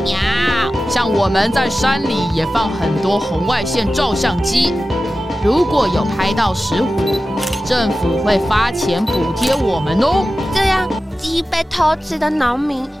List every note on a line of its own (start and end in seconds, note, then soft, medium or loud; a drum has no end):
0.00 0.19 F2 medium
0.00 0.13 C4 soft
0.00 0.12 F4 medium
0.00 0.12 G4 medium
0.21 0.45 D2 medium
0.21 0.34 G4 medium
0.21 kick medium
0.36 0.60 F4 medium
0.47 0.65 C4 soft
0.47 0.65 F4 medium
0.47 muted nylon-string guitar stroke medium
0.47 snare medium
0.47 low conga medium
0.47 low agogo medium
0.62 0.73 G4 medium
0.62 high conga medium
0.74 1.09 A1 medium
0.74 0.90 E3 medium
0.74 0.91 B3 medium
0.74 0.91 E4 medium
0.74 0.91 A4 medium
0.74 0.86 B4 medium
0.74 kick medium
0.74 snare medium
0.74 low agogo medium
0.87 0.99 B4 medium
0.87 snare medium
0.87 high conga medium
0.99 1.17 E4 soft
0.99 1.24 A4 medium
0.99 1.16 A4 soft
1.04 1.18 B3 soft
1.13 1.36 A1 medium
1.13 snare medium
1.13 low agogo medium
1.26 1.39 G4 medium
1.26 kick medium
1.39 1.74 A1 medium
1.39 1.51 A4 medium
1.39 snare soft
1.39 high conga medium
1.52 1.69 B3 soft
1.52 1.69 E4 medium
1.52 1.68 A4 medium
1.52 1.77 B4 medium
1.52 low conga medium
1.65 snare medium
1.65 high conga medium
1.65 low agogo medium
1.78 2.02 G1 medium
1.78 1.95 G3 medium
1.78 1.95 A3 medium
1.78 1.95 D4 medium
1.78 1.91 A4 medium
1.78 1.95 A4 medium
1.78 kick medium
1.91 2.03 G4 medium
2.03 2.28 G1 medium
2.03 2.21 A4 medium
2.03 2.16 B4 medium
2.03 snare medium
2.03 high conga medium
2.03 low agogo medium
2.08 2.22 A3 soft
2.08 2.22 D4 soft
2.17 2.42 A4 medium
2.17 snare soft
2.17 low conga medium
2.30 2.53 B1 medium
2.30 kick medium
2.42 2.55 B4 medium
2.56 2.73 A3 soft
2.56 2.73 D4 medium
2.56 2.68 A4 medium
2.56 2.73 A4 medium
2.56 snare medium
2.56 low conga medium
2.56 low agogo medium
2.69 2.81 G4 medium
2.69 high conga medium
2.82 3.17 C2 medium
2.82 2.98 G3 medium
2.82 2.99 C4 medium
2.82 2.98 E4 medium
2.82 3.07 G4 loud
2.82 2.99 G4 medium
2.82 kick medium
2.82 snare medium
2.82 low agogo medium
2.96 snare medium
2.96 high conga medium
3.07 3.24 E4 soft
3.07 3.23 G4 soft
3.07 3.21 B4 medium
3.07 muted nylon-string guitar stroke soft
3.21 3.45 C2 medium
3.21 3.34 C5 medium
3.21 snare medium
3.21 low agogo medium
3.34 3.59 A4 medium
3.34 kick medium
3.46 3.82 C2 medium
3.46 high conga medium
3.60 3.77 C4 soft
3.60 3.77 E4 soft
3.60 3.73 G4 medium
3.60 3.77 G4 medium
3.60 low conga medium
3.73 3.85 A4 medium
3.73 snare medium
3.73 low agogo soft
3.86 4.09 F2 medium
3.86 4.03 F3 medium
3.86 4.03 C4 medium
3.86 4.03 G4 medium
3.86 3.99 C5 medium
3.86 muted nylon-string guitar stroke medium
3.86 kick medium
4.00 4.25 G4 medium
4.12 4.36 F2 medium
4.12 4.29 C4 soft
4.12 4.28 F4 soft
4.12 4.28 G4 medium
4.12 snare medium
4.12 high conga medium
4.12 low agogo medium
4.26 4.38 A4 medium
4.26 low conga medium
4.38 4.62 E2 medium
4.38 4.52 G4 medium
4.38 kick medium
4.52 4.77 F4 medium
4.64 4.81 C4 medium
4.64 4.81 F4 medium
4.64 4.80 G4 medium
4.64 snare medium
4.64 low conga medium
4.64 low agogo medium
4.78 4.90 G4 medium
4.78 high conga medium
4.90 5.26 A1 medium
4.90 5.07 B3 medium
4.90 5.07 E4 medium
4.90 5.07 A4 medium
4.90 5.02 B4 loud
4.90 kick medium
4.90 snare medium
4.90 low agogo medium
5.03 5.15 B4 medium
5.03 snare medium
5.03 high conga medium
5.16 5.33 E4 soft
5.16 5.41 A4 medium
5.16 5.32 A4 soft
5.30 5.54 A1 medium
5.30 snare medium
5.30 low agogo medium
5.42 5.55 G4 medium
5.42 kick medium
5.55 5.91 A1 medium
5.55 5.68 B4 medium
5.55 snare soft
5.55 high conga medium
5.68 5.85 E4 soft
5.68 5.84 A4 medium
5.68 5.94 B4 medium
5.68 low conga medium
5.82 snare medium
5.82 low agogo soft
5.94 6.18 G1 medium
5.94 6.10 G3 medium
5.94 6.11 A3 medium
5.94 6.11 D4 medium
5.94 6.08 A4 medium
5.94 6.11 A4 medium
5.94 kick medium
5.94 snare soft
6.08 6.21 G4 medium
6.20 6.45 G1 medium
6.20 6.37 A3 soft
6.20 6.36 D4 soft
6.20 6.36 A4 medium
6.20 6.34 B4 medium
6.20 snare medium
6.20 high conga medium
6.20 low agogo medium
6.34 6.59 A4 medium
6.34 low conga medium
6.46 6.70 E1 medium
6.46 kick medium
6.60 6.73 B4 medium
6.72 6.90 A3 soft
6.72 6.89 D4 medium
6.72 6.89 A4 medium
6.72 6.86 A4 medium
6.72 snare medium
6.72 low conga medium
6.72 low agogo medium
6.86 6.99 G4 medium
6.86 high conga medium
6.98 7.34 C2 medium
6.98 7.15 G3 medium
6.98 7.15 C4 medium
6.98 7.15 E4 medium
6.98 7.15 G4 medium
6.98 7.24 G4 loud
6.98 kick medium
6.98 snare medium
6.98 low agogo medium
7.12 snare medium
7.12 high conga soft
7.25 7.42 C4 soft
7.25 7.41 E4 soft
7.25 7.41 G4 soft
7.25 7.39 B4 medium
7.37 7.62 C2 medium
7.37 7.51 C5 medium
7.37 snare medium
7.37 low agogo medium
7.51 7.77 A4 medium
7.51 kick medium
7.64 7.99 C2 medium
7.64 snare soft
7.64 high conga medium
7.77 7.94 C4 medium
7.77 7.94 E4 soft
7.77 7.93 G4 medium
7.77 7.91 G4 medium
7.77 low conga soft
7.90 8.03 A4 medium
7.90 snare medium
7.90 low agogo medium
8.03 8.27 F2 medium
8.03 8.19 C4 medium
8.03 8.20 F4 medium
8.03 8.20 G4 medium
8.03 8.17 C5 medium
8.03 kick loud
8.17 8.42 G4 medium
8.29 8.53 F2 medium
8.29 8.47 F4 soft
8.29 8.45 G4 soft
8.29 snare medium
8.29 high conga medium
8.29 low agogo medium
8.43 8.55 A4 medium
8.43 snare soft
8.43 low conga medium
8.56 8.79 A#1 medium
8.56 8.69 G4 medium
8.56 kick medium
8.71 8.95 F4 medium
8.81 8.99 F4 soft
8.81 8.98 G4 medium
8.81 snare medium
8.81 low conga medium
8.81 low agogo medium
8.97 high conga medium
9.08 9.43 A1 medium
9.08 9.24 B3 medium
9.08 9.25 E4 medium
9.08 9.25 A4 medium
9.08 9.20 B4 medium
9.08 kick medium
9.08 snare medium
9.08 low agogo medium
9.21 9.33 B4 medium
9.21 snare medium
9.21 high conga medium
9.34 9.51 E4 soft
9.34 9.59 A4 medium
9.34 9.50 A4 soft
9.47 9.71 A1 medium
9.47 snare medium
9.47 low agogo medium
9.60 9.73 G4 medium
9.60 kick medium
9.74 10.09 F#1 medium
9.74 9.86 A4 medium
9.74 high conga medium
9.86 10.03 E4 soft
9.86 10.02 A4 medium
9.86 10.11 B4 medium
9.86 low conga medium
9.99 snare medium
9.99 high conga medium
9.99 low agogo soft
10.11 10.36 G1 medium
10.11 10.28 G3 medium
10.11 10.28 A3 medium
10.11 10.29 D4 medium
10.11 10.26 A4 medium
10.11 10.29 A4 medium
10.11 kick medium
10.26 10.38 G4 medium
10.37 10.62 G1 medium
10.37 10.55 A3 soft
10.37 10.55 D4 medium
10.37 10.54 A4 soft
10.37 10.51 B4 medium
10.37 snare medium
10.37 high conga medium
10.37 low agogo medium
10.51 10.77 A4 medium
10.51 snare soft
10.51 low conga medium
10.64 10.88 G2 medium
10.64 kick medium
10.77 10.90 B4 medium
10.90 10.99 A3 soft
10.90 10.99 A4 medium
10.90 muted nylon-string guitar stroke medium
10.90 snare medium
10.90 low agogo medium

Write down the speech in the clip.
喵，像我们在山里也放很多红外线照相机，如果有拍到石虎，政府会发钱补贴我们哦。这样鸡被偷吃的农民。